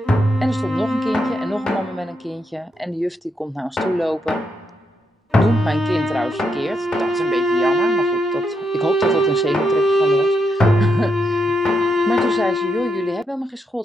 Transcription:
0, 0, Header, 1, 4, 480
1, 0, Start_track
1, 0, Tempo, 1052632
1, 36, Time_signature, 10, 3, 24, 8
1, 6031, End_track
2, 0, Start_track
2, 0, Title_t, "Viola"
2, 0, Program_c, 0, 41
2, 40, Note_on_c, 0, 60, 72
2, 981, Note_off_c, 0, 60, 0
2, 2438, Note_on_c, 0, 63, 74
2, 2882, Note_on_c, 0, 67, 58
2, 2888, Note_off_c, 0, 63, 0
2, 2923, Note_on_c, 0, 65, 88
2, 2930, Note_off_c, 0, 67, 0
2, 3846, Note_on_c, 0, 68, 72
2, 3853, Note_off_c, 0, 65, 0
2, 3889, Note_on_c, 0, 67, 95
2, 3896, Note_off_c, 0, 68, 0
2, 4317, Note_off_c, 0, 67, 0
2, 4319, Note_on_c, 0, 65, 66
2, 4363, Note_on_c, 0, 67, 99
2, 4370, Note_off_c, 0, 65, 0
2, 4839, Note_on_c, 0, 65, 85
2, 4846, Note_off_c, 0, 67, 0
2, 6031, Note_off_c, 0, 65, 0
2, 6031, End_track
3, 0, Start_track
3, 0, Title_t, "Darbuka"
3, 44, Note_on_c, 9, 64, 78
3, 90, Note_off_c, 9, 64, 0
3, 528, Note_on_c, 9, 63, 62
3, 573, Note_off_c, 9, 63, 0
3, 767, Note_on_c, 9, 63, 63
3, 813, Note_off_c, 9, 63, 0
3, 1005, Note_on_c, 9, 62, 23
3, 1050, Note_off_c, 9, 62, 0
3, 1246, Note_on_c, 9, 62, 26
3, 1291, Note_off_c, 9, 62, 0
3, 1724, Note_on_c, 9, 63, 61
3, 1769, Note_off_c, 9, 63, 0
3, 1963, Note_on_c, 9, 63, 58
3, 2009, Note_off_c, 9, 63, 0
3, 2438, Note_on_c, 9, 64, 78
3, 2484, Note_off_c, 9, 64, 0
3, 2918, Note_on_c, 9, 63, 61
3, 2964, Note_off_c, 9, 63, 0
3, 3159, Note_on_c, 9, 63, 63
3, 3205, Note_off_c, 9, 63, 0
3, 3399, Note_on_c, 9, 62, 25
3, 3445, Note_off_c, 9, 62, 0
3, 3642, Note_on_c, 9, 62, 28
3, 3687, Note_off_c, 9, 62, 0
3, 4118, Note_on_c, 9, 63, 65
3, 4164, Note_off_c, 9, 63, 0
3, 4359, Note_on_c, 9, 63, 66
3, 4405, Note_off_c, 9, 63, 0
3, 4838, Note_on_c, 9, 64, 85
3, 4884, Note_off_c, 9, 64, 0
3, 5078, Note_on_c, 9, 62, 24
3, 5123, Note_off_c, 9, 62, 0
3, 5318, Note_on_c, 9, 63, 65
3, 5364, Note_off_c, 9, 63, 0
3, 5556, Note_on_c, 9, 63, 62
3, 5602, Note_off_c, 9, 63, 0
3, 5795, Note_on_c, 9, 62, 23
3, 5841, Note_off_c, 9, 62, 0
3, 6031, End_track
4, 0, Start_track
4, 0, Title_t, "Frame drum"
4, 39, Note_on_c, 9, 64, 73
4, 85, Note_off_c, 9, 64, 0
4, 523, Note_on_c, 9, 64, 68
4, 568, Note_off_c, 9, 64, 0
4, 759, Note_on_c, 9, 64, 67
4, 805, Note_off_c, 9, 64, 0
4, 1719, Note_on_c, 9, 64, 66
4, 1765, Note_off_c, 9, 64, 0
4, 1952, Note_on_c, 9, 64, 67
4, 1998, Note_off_c, 9, 64, 0
4, 2435, Note_on_c, 9, 64, 87
4, 2481, Note_off_c, 9, 64, 0
4, 2916, Note_on_c, 9, 64, 69
4, 2962, Note_off_c, 9, 64, 0
4, 3157, Note_on_c, 9, 64, 64
4, 3203, Note_off_c, 9, 64, 0
4, 4114, Note_on_c, 9, 64, 66
4, 4160, Note_off_c, 9, 64, 0
4, 4353, Note_on_c, 9, 64, 64
4, 4399, Note_off_c, 9, 64, 0
4, 4835, Note_on_c, 9, 64, 86
4, 4881, Note_off_c, 9, 64, 0
4, 5314, Note_on_c, 9, 64, 62
4, 5360, Note_off_c, 9, 64, 0
4, 5553, Note_on_c, 9, 64, 62
4, 5599, Note_off_c, 9, 64, 0
4, 6031, End_track
0, 0, End_of_file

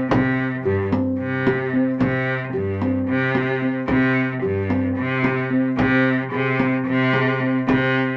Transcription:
0, 0, Header, 1, 4, 480
1, 0, Start_track
1, 0, Tempo, 540541
1, 91, Time_signature, 7, 3, 24, 8
1, 7248, End_track
2, 0, Start_track
2, 0, Title_t, "Felt piano"
2, 0, Program_c, 0, 0
2, 80, Note_on_c, 0, 60, 72
2, 383, Note_off_c, 0, 60, 0
2, 579, Note_on_c, 0, 67, 75
2, 726, Note_off_c, 0, 67, 0
2, 812, Note_on_c, 0, 60, 64
2, 1111, Note_off_c, 0, 60, 0
2, 1300, Note_on_c, 0, 67, 72
2, 1447, Note_off_c, 0, 67, 0
2, 1537, Note_on_c, 0, 60, 69
2, 1685, Note_off_c, 0, 60, 0
2, 1773, Note_on_c, 0, 60, 63
2, 2072, Note_off_c, 0, 60, 0
2, 2248, Note_on_c, 0, 67, 64
2, 2398, Note_off_c, 0, 67, 0
2, 2498, Note_on_c, 0, 60, 60
2, 2795, Note_off_c, 0, 60, 0
2, 2979, Note_on_c, 0, 67, 68
2, 3126, Note_off_c, 0, 67, 0
2, 3210, Note_on_c, 0, 60, 65
2, 3360, Note_off_c, 0, 60, 0
2, 3453, Note_on_c, 0, 60, 71
2, 3752, Note_off_c, 0, 60, 0
2, 3924, Note_on_c, 0, 67, 71
2, 4075, Note_off_c, 0, 67, 0
2, 4165, Note_on_c, 0, 60, 58
2, 4466, Note_off_c, 0, 60, 0
2, 4641, Note_on_c, 0, 67, 58
2, 4794, Note_off_c, 0, 67, 0
2, 4885, Note_on_c, 0, 60, 65
2, 5036, Note_off_c, 0, 60, 0
2, 5125, Note_on_c, 0, 60, 73
2, 5427, Note_off_c, 0, 60, 0
2, 5608, Note_on_c, 0, 68, 69
2, 5759, Note_off_c, 0, 68, 0
2, 5853, Note_on_c, 0, 60, 62
2, 6152, Note_off_c, 0, 60, 0
2, 6333, Note_on_c, 0, 68, 71
2, 6482, Note_off_c, 0, 68, 0
2, 6572, Note_on_c, 0, 60, 66
2, 6721, Note_off_c, 0, 60, 0
2, 6811, Note_on_c, 0, 60, 66
2, 7110, Note_off_c, 0, 60, 0
2, 7248, End_track
3, 0, Start_track
3, 0, Title_t, "Cello"
3, 0, Program_c, 1, 42
3, 84, Note_on_c, 1, 48, 81
3, 485, Note_off_c, 1, 48, 0
3, 568, Note_on_c, 1, 43, 77
3, 768, Note_off_c, 1, 43, 0
3, 1058, Note_on_c, 1, 48, 75
3, 1652, Note_off_c, 1, 48, 0
3, 1774, Note_on_c, 1, 48, 81
3, 2171, Note_off_c, 1, 48, 0
3, 2250, Note_on_c, 1, 43, 74
3, 2648, Note_off_c, 1, 43, 0
3, 2732, Note_on_c, 1, 48, 78
3, 3329, Note_off_c, 1, 48, 0
3, 3443, Note_on_c, 1, 48, 86
3, 3844, Note_off_c, 1, 48, 0
3, 3932, Note_on_c, 1, 43, 76
3, 4329, Note_off_c, 1, 43, 0
3, 4403, Note_on_c, 1, 48, 80
3, 5004, Note_off_c, 1, 48, 0
3, 5124, Note_on_c, 1, 48, 86
3, 5525, Note_off_c, 1, 48, 0
3, 5610, Note_on_c, 1, 48, 77
3, 6008, Note_off_c, 1, 48, 0
3, 6093, Note_on_c, 1, 48, 91
3, 6690, Note_off_c, 1, 48, 0
3, 6814, Note_on_c, 1, 48, 96
3, 7211, Note_off_c, 1, 48, 0
3, 7248, End_track
4, 0, Start_track
4, 0, Title_t, "Frame drum"
4, 100, Note_on_c, 9, 64, 67
4, 188, Note_off_c, 9, 64, 0
4, 347, Note_on_c, 9, 64, 22
4, 436, Note_off_c, 9, 64, 0
4, 821, Note_on_c, 9, 64, 51
4, 910, Note_off_c, 9, 64, 0
4, 1067, Note_on_c, 9, 64, 19
4, 1156, Note_off_c, 9, 64, 0
4, 1302, Note_on_c, 9, 64, 53
4, 1391, Note_off_c, 9, 64, 0
4, 1780, Note_on_c, 9, 64, 52
4, 1869, Note_off_c, 9, 64, 0
4, 2501, Note_on_c, 9, 64, 41
4, 2589, Note_off_c, 9, 64, 0
4, 2743, Note_on_c, 9, 64, 14
4, 2832, Note_off_c, 9, 64, 0
4, 2973, Note_on_c, 9, 64, 45
4, 3062, Note_off_c, 9, 64, 0
4, 3445, Note_on_c, 9, 64, 56
4, 3534, Note_off_c, 9, 64, 0
4, 4175, Note_on_c, 9, 64, 43
4, 4264, Note_off_c, 9, 64, 0
4, 4413, Note_on_c, 9, 64, 15
4, 4502, Note_off_c, 9, 64, 0
4, 4654, Note_on_c, 9, 64, 49
4, 4743, Note_off_c, 9, 64, 0
4, 5138, Note_on_c, 9, 64, 61
4, 5227, Note_off_c, 9, 64, 0
4, 5856, Note_on_c, 9, 64, 46
4, 5945, Note_off_c, 9, 64, 0
4, 6108, Note_on_c, 9, 64, 15
4, 6197, Note_off_c, 9, 64, 0
4, 6336, Note_on_c, 9, 64, 46
4, 6425, Note_off_c, 9, 64, 0
4, 6825, Note_on_c, 9, 64, 60
4, 6913, Note_off_c, 9, 64, 0
4, 7248, End_track
0, 0, End_of_file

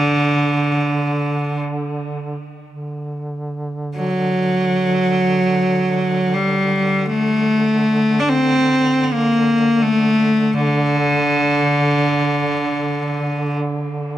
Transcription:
0, 0, Header, 1, 3, 480
1, 0, Start_track
1, 0, Key_signature, 2, "major"
1, 0, Tempo, 500000
1, 13610, End_track
2, 0, Start_track
2, 0, Title_t, "Cello"
2, 0, Program_c, 0, 42
2, 0, Note_on_c, 0, 50, 69
2, 1532, Note_off_c, 0, 50, 0
2, 3811, Note_on_c, 0, 54, 61
2, 6085, Note_on_c, 0, 55, 58
2, 6100, Note_off_c, 0, 54, 0
2, 6780, Note_on_c, 0, 57, 72
2, 6795, Note_off_c, 0, 55, 0
2, 7865, Note_on_c, 0, 62, 55
2, 7880, Note_off_c, 0, 57, 0
2, 7959, Note_on_c, 0, 60, 70
2, 7973, Note_off_c, 0, 62, 0
2, 8667, Note_off_c, 0, 60, 0
2, 8667, Note_on_c, 0, 60, 44
2, 8762, Note_on_c, 0, 58, 62
2, 8777, Note_off_c, 0, 60, 0
2, 9426, Note_on_c, 0, 57, 67
2, 9441, Note_off_c, 0, 58, 0
2, 10119, Note_on_c, 0, 50, 70
2, 10134, Note_off_c, 0, 57, 0
2, 13019, Note_off_c, 0, 50, 0
2, 13610, End_track
3, 0, Start_track
3, 0, Title_t, "Duduk"
3, 0, Program_c, 1, 69
3, 0, Note_on_c, 1, 50, 33
3, 2407, Note_off_c, 1, 50, 0
3, 2570, Note_on_c, 1, 50, 33
3, 13610, Note_off_c, 1, 50, 0
3, 13610, End_track
0, 0, End_of_file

